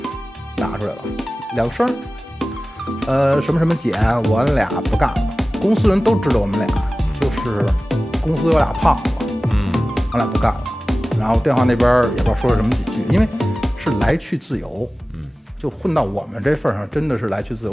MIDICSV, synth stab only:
0, 0, Header, 1, 2, 480
1, 0, Start_track
1, 0, Tempo, 458015
1, 366, Time_signature, 4, 2, 24, 8
1, 14790, End_track
2, 0, Start_track
2, 0, Title_t, "Synth stab"
2, 0, Program_c, 0, 62
2, 0, Note_on_c, 0, 57, 77
2, 0, Note_on_c, 0, 60, 73
2, 0, Note_on_c, 0, 64, 72
2, 0, Note_on_c, 0, 67, 73
2, 0, Note_on_c, 0, 71, 89
2, 586, Note_off_c, 0, 57, 0
2, 586, Note_off_c, 0, 71, 0
2, 587, Note_off_c, 0, 60, 0
2, 587, Note_off_c, 0, 64, 0
2, 587, Note_off_c, 0, 67, 0
2, 604, Note_on_c, 0, 57, 94
2, 605, Note_on_c, 0, 60, 83
2, 605, Note_on_c, 0, 64, 86
2, 605, Note_on_c, 0, 67, 87
2, 605, Note_on_c, 0, 71, 100
2, 765, Note_off_c, 0, 57, 0
2, 766, Note_off_c, 0, 60, 0
2, 766, Note_off_c, 0, 64, 0
2, 766, Note_off_c, 0, 67, 0
2, 766, Note_off_c, 0, 71, 0
2, 1085, Note_on_c, 0, 57, 86
2, 1085, Note_on_c, 0, 60, 82
2, 1085, Note_on_c, 0, 64, 79
2, 1085, Note_on_c, 0, 67, 81
2, 1085, Note_on_c, 0, 71, 96
2, 1927, Note_off_c, 0, 57, 0
2, 1927, Note_off_c, 0, 60, 0
2, 1927, Note_off_c, 0, 64, 0
2, 1927, Note_off_c, 0, 67, 0
2, 1927, Note_off_c, 0, 71, 0
2, 1966, Note_on_c, 0, 57, 80
2, 1966, Note_on_c, 0, 60, 75
2, 1966, Note_on_c, 0, 64, 74
2, 1966, Note_on_c, 0, 67, 74
2, 1966, Note_on_c, 0, 71, 91
2, 2143, Note_off_c, 0, 57, 0
2, 2143, Note_off_c, 0, 60, 0
2, 2143, Note_off_c, 0, 64, 0
2, 2143, Note_off_c, 0, 67, 0
2, 2143, Note_off_c, 0, 71, 0
2, 2526, Note_on_c, 0, 60, 83
2, 2526, Note_on_c, 0, 64, 84
2, 2526, Note_on_c, 0, 67, 83
2, 2526, Note_on_c, 0, 71, 99
2, 2527, Note_on_c, 0, 57, 92
2, 2686, Note_off_c, 0, 60, 0
2, 2686, Note_off_c, 0, 64, 0
2, 2686, Note_off_c, 0, 67, 0
2, 2686, Note_off_c, 0, 71, 0
2, 2687, Note_off_c, 0, 57, 0
2, 3006, Note_on_c, 0, 71, 98
2, 3007, Note_on_c, 0, 57, 84
2, 3007, Note_on_c, 0, 60, 78
2, 3007, Note_on_c, 0, 64, 81
2, 3007, Note_on_c, 0, 67, 77
2, 3470, Note_off_c, 0, 57, 0
2, 3470, Note_off_c, 0, 71, 0
2, 3471, Note_off_c, 0, 60, 0
2, 3471, Note_off_c, 0, 64, 0
2, 3471, Note_off_c, 0, 67, 0
2, 3487, Note_on_c, 0, 67, 75
2, 3488, Note_on_c, 0, 57, 85
2, 3488, Note_on_c, 0, 60, 78
2, 3488, Note_on_c, 0, 64, 78
2, 3488, Note_on_c, 0, 71, 93
2, 3695, Note_off_c, 0, 57, 0
2, 3695, Note_off_c, 0, 60, 0
2, 3695, Note_off_c, 0, 64, 0
2, 3695, Note_off_c, 0, 67, 0
2, 3695, Note_off_c, 0, 71, 0
2, 4448, Note_on_c, 0, 55, 100
2, 4448, Note_on_c, 0, 58, 87
2, 4448, Note_on_c, 0, 62, 88
2, 4448, Note_on_c, 0, 65, 87
2, 4448, Note_on_c, 0, 69, 107
2, 4607, Note_off_c, 0, 55, 0
2, 4607, Note_off_c, 0, 58, 0
2, 4607, Note_off_c, 0, 62, 0
2, 4607, Note_off_c, 0, 65, 0
2, 4607, Note_off_c, 0, 69, 0
2, 4927, Note_on_c, 0, 55, 90
2, 4927, Note_on_c, 0, 58, 83
2, 4927, Note_on_c, 0, 62, 82
2, 4927, Note_on_c, 0, 65, 81
2, 4927, Note_on_c, 0, 69, 98
2, 5768, Note_off_c, 0, 62, 0
2, 5768, Note_off_c, 0, 65, 0
2, 5768, Note_off_c, 0, 69, 0
2, 5769, Note_off_c, 0, 55, 0
2, 5769, Note_off_c, 0, 58, 0
2, 5806, Note_on_c, 0, 55, 84
2, 5806, Note_on_c, 0, 69, 92
2, 5807, Note_on_c, 0, 58, 77
2, 5807, Note_on_c, 0, 62, 78
2, 5807, Note_on_c, 0, 65, 75
2, 5983, Note_off_c, 0, 55, 0
2, 5983, Note_off_c, 0, 58, 0
2, 5983, Note_off_c, 0, 62, 0
2, 5983, Note_off_c, 0, 65, 0
2, 5983, Note_off_c, 0, 69, 0
2, 6365, Note_on_c, 0, 65, 86
2, 6366, Note_on_c, 0, 55, 91
2, 6366, Note_on_c, 0, 58, 87
2, 6366, Note_on_c, 0, 62, 86
2, 6366, Note_on_c, 0, 69, 103
2, 6526, Note_off_c, 0, 55, 0
2, 6526, Note_off_c, 0, 58, 0
2, 6526, Note_off_c, 0, 62, 0
2, 6526, Note_off_c, 0, 65, 0
2, 6526, Note_off_c, 0, 69, 0
2, 6846, Note_on_c, 0, 62, 81
2, 6846, Note_on_c, 0, 65, 84
2, 6846, Note_on_c, 0, 69, 94
2, 6847, Note_on_c, 0, 55, 86
2, 6847, Note_on_c, 0, 58, 82
2, 7547, Note_off_c, 0, 55, 0
2, 7547, Note_off_c, 0, 58, 0
2, 7547, Note_off_c, 0, 62, 0
2, 7547, Note_off_c, 0, 65, 0
2, 7547, Note_off_c, 0, 69, 0
2, 7567, Note_on_c, 0, 57, 83
2, 7567, Note_on_c, 0, 67, 74
2, 7567, Note_on_c, 0, 71, 88
2, 7568, Note_on_c, 0, 60, 73
2, 7568, Note_on_c, 0, 64, 76
2, 8267, Note_off_c, 0, 57, 0
2, 8267, Note_off_c, 0, 71, 0
2, 8268, Note_off_c, 0, 60, 0
2, 8268, Note_off_c, 0, 64, 0
2, 8268, Note_off_c, 0, 67, 0
2, 8287, Note_on_c, 0, 57, 98
2, 8287, Note_on_c, 0, 71, 110
2, 8288, Note_on_c, 0, 60, 88
2, 8288, Note_on_c, 0, 64, 92
2, 8288, Note_on_c, 0, 67, 90
2, 8447, Note_off_c, 0, 57, 0
2, 8447, Note_off_c, 0, 60, 0
2, 8447, Note_off_c, 0, 64, 0
2, 8447, Note_off_c, 0, 67, 0
2, 8447, Note_off_c, 0, 71, 0
2, 8767, Note_on_c, 0, 57, 91
2, 8767, Note_on_c, 0, 60, 81
2, 8767, Note_on_c, 0, 67, 80
2, 8768, Note_on_c, 0, 64, 82
2, 8768, Note_on_c, 0, 71, 97
2, 9608, Note_off_c, 0, 57, 0
2, 9608, Note_off_c, 0, 60, 0
2, 9608, Note_off_c, 0, 67, 0
2, 9609, Note_off_c, 0, 64, 0
2, 9609, Note_off_c, 0, 71, 0
2, 9647, Note_on_c, 0, 57, 84
2, 9647, Note_on_c, 0, 60, 76
2, 9647, Note_on_c, 0, 64, 77
2, 9647, Note_on_c, 0, 67, 78
2, 9647, Note_on_c, 0, 71, 92
2, 9823, Note_off_c, 0, 57, 0
2, 9823, Note_off_c, 0, 60, 0
2, 9823, Note_off_c, 0, 64, 0
2, 9823, Note_off_c, 0, 67, 0
2, 9823, Note_off_c, 0, 71, 0
2, 10208, Note_on_c, 0, 57, 94
2, 10208, Note_on_c, 0, 60, 86
2, 10208, Note_on_c, 0, 64, 87
2, 10208, Note_on_c, 0, 67, 86
2, 10208, Note_on_c, 0, 71, 105
2, 10367, Note_off_c, 0, 57, 0
2, 10367, Note_off_c, 0, 60, 0
2, 10367, Note_off_c, 0, 64, 0
2, 10367, Note_off_c, 0, 67, 0
2, 10367, Note_off_c, 0, 71, 0
2, 10686, Note_on_c, 0, 57, 87
2, 10686, Note_on_c, 0, 67, 79
2, 10686, Note_on_c, 0, 71, 96
2, 10687, Note_on_c, 0, 60, 80
2, 10687, Note_on_c, 0, 64, 80
2, 11387, Note_off_c, 0, 57, 0
2, 11387, Note_off_c, 0, 60, 0
2, 11387, Note_off_c, 0, 64, 0
2, 11387, Note_off_c, 0, 67, 0
2, 11387, Note_off_c, 0, 71, 0
2, 11407, Note_on_c, 0, 59, 90
2, 11407, Note_on_c, 0, 60, 76
2, 11407, Note_on_c, 0, 64, 73
2, 11407, Note_on_c, 0, 67, 74
2, 11408, Note_on_c, 0, 57, 83
2, 11877, Note_off_c, 0, 57, 0
2, 11877, Note_off_c, 0, 59, 0
2, 11877, Note_off_c, 0, 60, 0
2, 11877, Note_off_c, 0, 64, 0
2, 11877, Note_off_c, 0, 67, 0
2, 12126, Note_on_c, 0, 55, 97
2, 12126, Note_on_c, 0, 58, 86
2, 12126, Note_on_c, 0, 62, 91
2, 12126, Note_on_c, 0, 65, 88
2, 12126, Note_on_c, 0, 69, 109
2, 12286, Note_off_c, 0, 55, 0
2, 12286, Note_off_c, 0, 58, 0
2, 12286, Note_off_c, 0, 62, 0
2, 12286, Note_off_c, 0, 65, 0
2, 12286, Note_off_c, 0, 69, 0
2, 12606, Note_on_c, 0, 55, 90
2, 12606, Note_on_c, 0, 58, 83
2, 12606, Note_on_c, 0, 62, 84
2, 12606, Note_on_c, 0, 65, 82
2, 12606, Note_on_c, 0, 69, 101
2, 13448, Note_off_c, 0, 55, 0
2, 13448, Note_off_c, 0, 58, 0
2, 13448, Note_off_c, 0, 62, 0
2, 13448, Note_off_c, 0, 65, 0
2, 13448, Note_off_c, 0, 69, 0
2, 13486, Note_on_c, 0, 55, 84
2, 13486, Note_on_c, 0, 58, 74
2, 13486, Note_on_c, 0, 62, 75
2, 13486, Note_on_c, 0, 69, 93
2, 13487, Note_on_c, 0, 65, 75
2, 13663, Note_off_c, 0, 55, 0
2, 13663, Note_off_c, 0, 58, 0
2, 13663, Note_off_c, 0, 62, 0
2, 13663, Note_off_c, 0, 65, 0
2, 13663, Note_off_c, 0, 69, 0
2, 14046, Note_on_c, 0, 55, 94
2, 14046, Note_on_c, 0, 58, 83
2, 14046, Note_on_c, 0, 62, 86
2, 14046, Note_on_c, 0, 69, 102
2, 14047, Note_on_c, 0, 65, 88
2, 14206, Note_off_c, 0, 55, 0
2, 14206, Note_off_c, 0, 58, 0
2, 14206, Note_off_c, 0, 62, 0
2, 14206, Note_off_c, 0, 69, 0
2, 14207, Note_off_c, 0, 65, 0
2, 14527, Note_on_c, 0, 55, 91
2, 14527, Note_on_c, 0, 58, 83
2, 14527, Note_on_c, 0, 62, 80
2, 14527, Note_on_c, 0, 65, 83
2, 14527, Note_on_c, 0, 69, 98
2, 14790, Note_off_c, 0, 55, 0
2, 14790, Note_off_c, 0, 58, 0
2, 14790, Note_off_c, 0, 62, 0
2, 14790, Note_off_c, 0, 65, 0
2, 14790, Note_off_c, 0, 69, 0
2, 14790, End_track
0, 0, End_of_file